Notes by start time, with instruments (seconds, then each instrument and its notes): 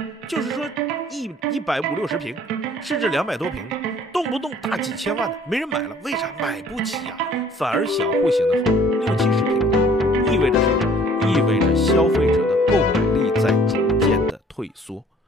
0.23 muted clean electric guitar stroke
0.36 clean electric guitar A3
0.50 clean electric guitar C4
0.63 muted clean electric guitar stroke
0.77 clean electric guitar D4
0.90 clean electric guitar E4
1.43 clean electric guitar D4
1.84 clean electric guitar E4
1.97 muted clean electric guitar stroke
2.11 clean electric guitar D4
2.38 muted clean electric guitar stroke
2.50 clean electric guitar A3
2.64 clean electric guitar C4
2.77 muted clean electric guitar stroke
2.91 clean electric guitar D4
3.04 clean electric guitar E4
3.44 clean electric guitar C4
3.57 muted clean electric guitar stroke
3.71 clean electric guitar C4
3.84 clean electric guitar A3
3.99 muted clean electric guitar stroke
4.25 clean electric guitar C4
4.52 muted clean electric guitar stroke
4.64 clean electric guitar A3
4.79 clean electric guitar C4
4.91 muted clean electric guitar stroke
5.06 clean electric guitar D4
5.18 clean electric guitar E4
5.72 clean electric guitar D4
6.12 clean electric guitar E4
6.25 muted clean electric guitar stroke
6.40 clean electric guitar D4
6.67 muted clean electric guitar stroke
6.79 clean electric guitar A3
6.93 clean electric guitar C4
7.06 muted clean electric guitar stroke
7.20 clean electric guitar E4
7.32 clean electric guitar B3
7.73 clean electric guitar D4
7.86 soft synth lead G4, muted clean electric guitar stroke
8.00 clean electric guitar E4
8.13 clean electric guitar D4, soft synth lead B4
8.27 muted clean electric guitar stroke
8.53 clean electric guitar B3
8.66 fm bass A1, fm electric piano A3 C4 E4 G4 B4, clean electric guitar A3, brass ensemble A3 C4 G4, soft synth lead A4
8.93 muted clean electric guitar stroke
9.07 fm bass A2, clean electric guitar C4
9.19 fm bass A2, fm electric piano A3 C4 E4 G4 B4
9.47 clean electric guitar C4, soft synth lead G4
9.61 fm bass A1
9.73 fm bass G1, analog polysynth F#3 D4 B4, brass ensemble G3 A4 B4 F#5, fm electric piano A3 D4 G4 B4 F#5, clean electric guitar A3
10.00 fm bass F#1, muted clean electric guitar stroke
10.15 clean electric guitar B3
10.27 fm bass G1, clean electric guitar D4, soft synth lead F#4
10.41 muted clean electric guitar stroke
10.53 fm bass A1, analog polysynth G3 E4 C5, brass ensemble A3 C4 G4, fm electric piano A3 C4 E4 G4 B4
10.68 clean electric guitar C4
10.80 fm bass A1, clean electric guitar A3, soft synth lead E4
11.07 muted clean electric guitar stroke
11.21 fm bass A2, clean electric guitar C4
11.34 fm bass A2, fm electric piano A3 C4 E4 G4 B4
11.60 fm bass D2, brass ensemble D3 C4 E4 F#4 B4, fm electric piano F#3 C4 D4 E4 B4, clean electric guitar C4
11.88 analog polysynth A3 F#4 C5, clean electric guitar A3, soft synth lead G4
12.15 fm bass D2, soft synth lead A4, muted clean electric guitar stroke
12.29 clean electric guitar C4
12.43 soft synth lead B4
12.68 fm bass G#1, analog polysynth F#3 E4 B4, clean electric guitar A3
12.89 soft synth lead G#4
12.94 fm bass A1, fm electric piano A3 C4 E4 G4 B4, clean electric guitar A3, brass ensemble A3 G4, soft synth lead A4
13.21 muted clean electric guitar stroke
13.36 fm bass A2, clean electric guitar C4
13.48 fm bass A2, fm electric piano A3 C4 E4 G4 B4
13.75 clean electric guitar C4, soft synth lead G4
13.89 fm bass A1
14.01 fm bass G1, analog polysynth F#3 D4 B4, brass ensemble G3 A4 B4 F#5, fm electric piano A3 D4 F#4 G4 B4, clean electric guitar A3
14.20 soft synth lead A4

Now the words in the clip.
就是说一一百五六十平。甚至两百多平的，动不动大几千万的，没人买了。为啥买不起呀？反而小户型的好卖，六七十平的，意味着什么？意味着消费者的购买力在逐渐的退缩。